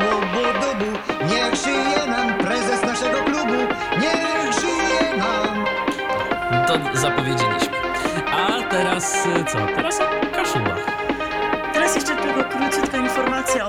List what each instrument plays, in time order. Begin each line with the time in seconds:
Already playing: string section C3 F3 G#3 F4, noise sweep, riser
0.00 analog synth bass F2, synth arpeggio sound C4, synth pluck D#4 D#5, snare, open hi-hat, tambourine
0.11 analog synth bass D#2, synth pluck G4, synth arpeggio sound C5, snare, closed hi-hat, tambourine
0.22 synth arpeggio sound C4, synth pluck D#4 D#5, kick, snare, closed hi-hat, tambourine
0.33 synth pluck G4, synth arpeggio sound C5, snare, open hi-hat, tambourine
0.44 analog synth bass F1, synth arpeggio sound C4, synth pluck D#4 D#5, snare, open hi-hat, tambourine
0.55 analog synth bass F2, synth pluck G4, synth arpeggio sound C5, snare, closed hi-hat, tambourine
0.66 snare
0.80 snare
0.95 snare
1.09 string section C3 D#3 G3 D#4, synth pluck D#4 D#5, supersaw synth D#6, kick, closed hi-hat, crash, tambourine, impact
1.20 synth pluck G4, supersaw synth G5, snare, closed hi-hat, tambourine
1.31 analog synth bass C2, synth pluck D#4 D#5, supersaw synth D#6, open hi-hat, tambourine
1.42 analog synth bass C2, synth pluck G4, supersaw synth G5, closed hi-hat, tambourine
1.53 synth pluck G4, supersaw synth G5, kick, snare, closed hi-hat, tambourine
1.64 synth pluck F4 F5, supersaw synth F6, closed hi-hat, tambourine
1.74 analog synth bass C2, synth pluck G4, supersaw synth G5, open hi-hat, tambourine
1.85 analog synth bass A#1, synth pluck G4, supersaw synth G5, closed hi-hat, tambourine
1.96 synth pluck F4 F5, supersaw synth F6, kick, closed hi-hat, tambourine
2.07 synth pluck G4, supersaw synth G5, closed hi-hat, tambourine
2.18 analog synth bass C2, synth pluck G4 G5, supersaw synth G6, open hi-hat, tambourine
2.29 analog synth bass C2, synth pluck G4, supersaw synth G5, closed hi-hat, tambourine
2.40 synth pluck G4, supersaw synth G5, kick, snare, closed hi-hat, tambourine
2.50 synth pluck D#4 D#5, supersaw synth D#6, closed hi-hat, tambourine
2.61 analog synth bass C2, synth pluck G4, supersaw synth G5, open hi-hat, tambourine
2.72 analog synth bass C2, synth pluck G4, supersaw synth G5, closed hi-hat, tambourine
2.83 string section G#3, synth pluck D#4 D#5, supersaw synth D#6, kick, closed hi-hat, tambourine
2.94 synth pluck G#4, supersaw synth G#5, closed hi-hat, tambourine
3.05 analog synth bass G#1, synth pluck D#4 D#5, supersaw synth D#6, open hi-hat, tambourine
3.16 analog synth bass G#1, synth pluck G#4, supersaw synth G#5, closed hi-hat, tambourine
3.27 synth pluck G#4, supersaw synth G#5, kick, snare, closed hi-hat, tambourine
3.37 synth pluck F4 F5, supersaw synth F6, closed hi-hat, tambourine
3.48 analog synth bass G#1, synth pluck G#4, supersaw synth G#5, open hi-hat, tambourine
3.59 analog synth bass D#1, synth pluck G#4, supersaw synth G#5, closed hi-hat, tambourine
3.70 synth pluck F4 F5, supersaw synth F6, kick, closed hi-hat, tambourine
3.81 synth pluck G#4, supersaw synth G#5, closed hi-hat, tambourine
3.92 analog synth bass G#1, synth pluck G#4 G#5, supersaw synth G#6, kick, open hi-hat, tambourine
4.02 analog synth bass G#1, synth pluck G#4, supersaw synth G#5, closed hi-hat, tambourine
4.13 synth pluck G#4, supersaw synth G#5, kick, snare, closed hi-hat, tambourine
4.24 synth pluck D#4 D#5, supersaw synth D#6, closed hi-hat, tambourine
4.35 analog synth bass G#1, synth pluck G#4, supersaw synth G#5, open hi-hat, tambourine
4.46 analog synth bass G#1, synth pluck G#4, supersaw synth G#5, closed hi-hat, tambourine
4.57 string section C3 G3, synth pluck G4 G5, supersaw synth G6, kick, closed hi-hat, tambourine
4.68 synth pluck C5, supersaw synth C6, snare, closed hi-hat, tambourine
4.79 analog synth bass C2, synth pluck G4 G5, supersaw synth G6, open hi-hat, tambourine
4.89 analog synth bass C2, synth pluck C5, supersaw synth C6, closed hi-hat, tambourine
5.01 synth pluck C5, supersaw synth C6, kick, snare, closed hi-hat, tambourine
5.11 synth pluck G4 G5, supersaw synth G6, closed hi-hat, tambourine
5.22 analog synth bass C2, synth pluck C5, supersaw synth C6, open hi-hat, tambourine
5.33 analog synth bass A#1, synth pluck C5, supersaw synth C6, closed hi-hat, tambourine
5.44 synth pluck G#4 G#5, supersaw synth G#6, kick, closed hi-hat, tambourine
5.55 synth pluck C5, supersaw synth C6, closed hi-hat, tambourine
5.66 analog synth bass C2, synth pluck C5 C6, supersaw synth C7, open hi-hat, tambourine
5.77 analog synth bass C2, synth pluck C5, supersaw synth C6, closed hi-hat, tambourine
5.88 synth pluck C5, supersaw synth C6, kick, snare, closed hi-hat, tambourine
5.98 synth pluck G4 G5, supersaw synth G6, closed hi-hat, tambourine
6.09 analog synth bass C2, synth pluck C5, supersaw synth C6, open hi-hat, tambourine
6.20 analog synth bass C2, synth pluck C5, supersaw synth C6, closed hi-hat, tambourine
6.31 string section F3 G#3 F4, synth pluck F4 F5, supersaw synth F6, kick, closed hi-hat, tambourine
6.42 synth pluck F4, supersaw synth F5, closed hi-hat, tambourine
6.53 analog synth bass F2, synth pluck F4 F5, supersaw synth F6, open hi-hat, tambourine
6.64 analog synth bass F2, synth pluck F4, supersaw synth F5, closed hi-hat, tambourine
6.74 synth pluck F4, supersaw synth F5, kick, snare, closed hi-hat, tambourine
6.85 synth pluck G4 G5, supersaw synth G6, closed hi-hat, tambourine
6.96 analog synth bass F2, synth pluck F4, supersaw synth F5, open hi-hat, tambourine
7.07 analog synth bass D#2, synth pluck F4, supersaw synth F5, closed hi-hat, tambourine
7.18 synth pluck G#4 G#5, supersaw synth G#6, kick, closed hi-hat, tambourine
7.29 synth pluck F4, supersaw synth F5, open hi-hat, tambourine
7.40 analog synth bass F1, synth pluck C5 C6, supersaw synth C7, kick, open hi-hat, tambourine
7.51 analog synth bass F2, synth pluck F4, supersaw synth F5, closed hi-hat, tambourine
7.62 synth pluck F4, supersaw synth F5, kick, snare, closed hi-hat, tambourine
7.72 synth pluck C5 C6, supersaw synth C7, closed hi-hat, tambourine
7.83 analog synth bass F2, synth pluck F4, supersaw synth F5, open hi-hat, tambourine
7.94 analog synth bass F2, synth pluck F4, supersaw synth F5, closed hi-hat, tambourine
8.05 string section D#3 G3 D#4, synth pluck D#4 D#5, supersaw synth D#6, kick, closed hi-hat, tambourine
8.16 synth pluck G4, supersaw synth G5, snare, closed hi-hat, tambourine
8.27 analog synth bass C2, synth pluck D#4 D#5, supersaw synth D#6, open hi-hat, tambourine
8.38 analog synth bass C2, synth pluck G4, supersaw synth G5, closed hi-hat, tambourine
8.48 synth pluck G4, supersaw synth G5, kick, snare, closed hi-hat, tambourine
8.59 synth pluck F4 F5, supersaw synth F6, closed hi-hat, tambourine
8.70 analog synth bass C2, synth pluck G4, supersaw synth G5, open hi-hat, tambourine
8.81 analog synth bass A#1, synth pluck G4, supersaw synth G5, closed hi-hat, tambourine
8.92 synth pluck F4 F5, supersaw synth F6, kick, closed hi-hat, tambourine
9.03 synth pluck G4, supersaw synth G5, closed hi-hat, tambourine
9.14 analog synth bass C2, synth pluck G4 G5, supersaw synth G6, open hi-hat, tambourine
9.24 analog synth bass C2, synth pluck G4, supersaw synth G5, closed hi-hat, tambourine
9.35 synth pluck G4, supersaw synth G5, kick, snare, closed hi-hat, tambourine
9.46 synth pluck D#4 D#5, supersaw synth D#6, closed hi-hat, tambourine
9.57 analog synth bass C2, synth pluck G4, supersaw synth G5, open hi-hat, tambourine
9.68 analog synth bass C2, synth pluck G4, supersaw synth G5, closed hi-hat, tambourine
9.79 string section G#3 D#4, synth pluck D#4 D#5, supersaw synth D#6, kick, closed hi-hat, tambourine
9.90 synth pluck G#4, supersaw synth G#5, closed hi-hat, tambourine
10.00 analog synth bass G#1, synth pluck D#4 D#5, supersaw synth D#6, open hi-hat, tambourine
10.11 analog synth bass G#1, synth pluck G#4, supersaw synth G#5, closed hi-hat, tambourine
10.22 synth pluck G#4, supersaw synth G#5, kick, snare, closed hi-hat, tambourine
10.33 synth pluck F4 F5, supersaw synth F6, closed hi-hat, tambourine
10.44 analog synth bass G#1, synth pluck G#4, supersaw synth G#5, open hi-hat, tambourine
10.55 analog synth bass D#1, synth pluck G#4, supersaw synth G#5, closed hi-hat, tambourine
10.66 synth pluck F4 F5, supersaw synth F6, kick, closed hi-hat, tambourine
10.77 synth pluck G#4, supersaw synth G#5, closed hi-hat, tambourine
10.87 analog synth bass G#1, synth pluck G#4 G#5, supersaw synth G#6, kick, open hi-hat, tambourine
10.98 analog synth bass G#1, synth pluck G#4, supersaw synth G#5, closed hi-hat, tambourine
11.09 synth pluck G#4, supersaw synth G#5, kick, snare, closed hi-hat, tambourine
11.20 synth pluck D#4 D#5, supersaw synth D#6, closed hi-hat, tambourine
11.31 analog synth bass G#1, synth pluck G#4, supersaw synth G#5, open hi-hat, tambourine
11.42 analog synth bass G#1, synth pluck G#4, supersaw synth G#5, closed hi-hat, tambourine
11.53 string section G3, synth pluck D#4 D#5, supersaw synth D#6, kick, closed hi-hat, tambourine
11.64 synth pluck G4, supersaw synth G5, snare, closed hi-hat, tambourine
11.75 analog synth bass C2, synth pluck D#4 D#5, supersaw synth D#6, open hi-hat, tambourine
11.85 analog synth bass C2, synth pluck G4, supersaw synth G5, closed hi-hat, tambourine
11.96 synth pluck G4, supersaw synth G5, kick, snare, closed hi-hat, tambourine
12.07 synth pluck F4 F5, supersaw synth F6, closed hi-hat, tambourine
12.18 analog synth bass C2, synth pluck G4, supersaw synth G5, open hi-hat, tambourine
12.29 analog synth bass A#1, synth pluck G4, supersaw synth G5, closed hi-hat, tambourine
12.40 synth pluck F4 F5, supersaw synth F6, kick, closed hi-hat, tambourine
12.51 synth pluck G4, supersaw synth G5, closed hi-hat, tambourine
12.61 analog synth bass C2, synth pluck G4 G5, supersaw synth G6, open hi-hat, tambourine
12.72 analog synth bass C2, synth pluck G4, supersaw synth G5, closed hi-hat, tambourine
12.83 synth pluck G4, supersaw synth G5, kick, snare, closed hi-hat, tambourine
12.94 synth pluck D#4 D#5, supersaw synth D#6, closed hi-hat, tambourine
13.05 analog synth bass C2, synth pluck G4, supersaw synth G5, open hi-hat, tambourine
13.16 analog synth bass C2, synth pluck G4, supersaw synth G5, closed hi-hat, tambourine
13.26 string section F3 G#3 F4, synth pluck C4 C5, supersaw synth C6, kick, closed hi-hat, tambourine
13.37 synth pluck F4, supersaw synth F5, closed hi-hat, tambourine
13.48 analog synth bass F2, synth pluck C4 C5, supersaw synth C6, open hi-hat, tambourine